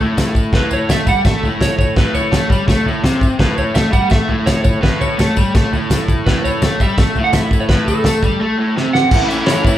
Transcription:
Already playing: C#5
0.00 A2, floor tom
0.17 snare, floor tom, tambourine
0.35 kick, floor tom, tambourine
0.53 A2 B4, kick, snare, floor tom
0.71 C#5, floor tom, tambourine
0.89 A3 E5, snare, floor tom, tambourine
1.07 G3 F#5, kick, floor tom, tambourine
1.25 A3 E5, kick, snare, floor tom, tambourine
1.43 A2, floor tom, tambourine
1.61 C#5, snare, floor tom, tambourine
1.79 C#5, kick, floor tom, tambourine
1.96 A2 B4, kick, snare, floor tom, tambourine
2.14 C#5, floor tom, tambourine
2.32 A3, snare, floor tom, tambourine
2.50 G3, kick, floor tom, tambourine
2.68 A3, kick, snare, floor tom, tambourine
2.86 A2, floor tom, tambourine
3.04 C3, snare, floor tom, tambourine
3.21 kick, floor tom, tambourine
3.39 A2 B4, kick, snare, floor tom
3.58 C#5, floor tom, tambourine
3.75 A3 E5, snare, floor tom, tambourine
3.92 G3 F#5, kick, floor tom, tambourine
4.10 A3 E5, kick, snare, floor tom, tambourine
4.28 A2, floor tom
4.46 C#5, snare, floor tom, tambourine
4.64 C#5, kick, floor tom, tambourine
4.82 A2 B4, kick, snare, floor tom
5.01 C#5, floor tom, tambourine
5.18 A3, snare, floor tom, tambourine
5.37 G3, kick, floor tom, tambourine
5.55 A3, kick, snare, floor tom, tambourine
5.72 A2, floor tom, tambourine
5.90 snare, floor tom, tambourine
6.08 kick, floor tom, tambourine
6.26 A2 B4, kick, snare, floor tom
6.44 C#5, floor tom, tambourine
6.62 A3, snare, floor tom, tambourine
6.80 G3 E5, kick, floor tom, tambourine
6.98 A3, kick, snare, floor tom, tambourine
7.15 A2, floor tom, tambourine
7.24 F#5
7.33 E5, snare, floor tom, tambourine
7.51 kick, floor tom, tambourine
7.60 C#5
7.69 A2 B4, kick, snare, floor tom
7.87 A4, floor tom, tambourine
8.04 A3, snare, floor tom, tambourine
8.23 G3, kick, floor tom, tambourine
8.41 A3
8.58 A2
8.77 C3, snare
8.93 F#5, snare
9.11 A2 E3 A3 C#4 E4, kick, crash, tambourine
9.28 C#4 E4 E5, tambourine
9.34 A3
9.46 E3 A3 C#4 C#5, snare, tambourine, crash
9.50 E4
9.65 A3 C#4 E4, kick, tambourine

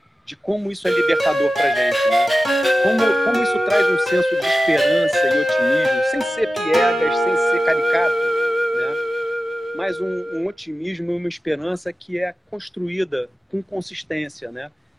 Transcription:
0.85 A#4
1.20 C#5
1.56 G#4 F5
1.75 D#5
1.91 C#5
2.11 F5
2.27 A#4 D#5
2.45 C#4 C#5
2.63 F#4 C5
2.99 C#4 A#4
3.34 F#4
3.70 G4 A#4
4.06 C5
4.42 G4 E5
4.77 C5 D5
5.13 F4 C5
5.31 C4
5.49 D#4
5.85 C4
6.21 D#4
6.56 G#4
6.74 A#3 F4 G#4 A4
6.85 A#4

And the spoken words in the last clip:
De como isso é libertador para a gente, né? Como, como isso traz um senso de esperança e otimismo, sem ser piegas, sem ser caricato, né? Mas um, um otimismo e uma esperança que é construída com consistência, né?